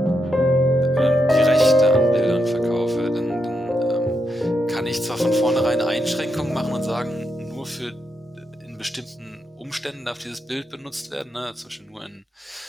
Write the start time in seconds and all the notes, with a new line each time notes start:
0.05 F2
0.33 C5
0.37 C3
0.67 A3
0.97 C4 D5
1.29 D#4 D#5
1.60 C4 C5
1.94 A#2 F4 D5
2.26 F3
2.59 A#3
2.94 D4
3.30 A#3 F5
3.69 D4 C5
4.06 A#2
4.41 F3 D4 A#4
4.80 A#2
5.20 F3 D#4 C5
5.58 A#2 F4 D5
6.04 F3
6.35 D#2
6.42 A#2
6.48 G3 D#5
6.55 A#3
6.61 D#4
6.68 A#4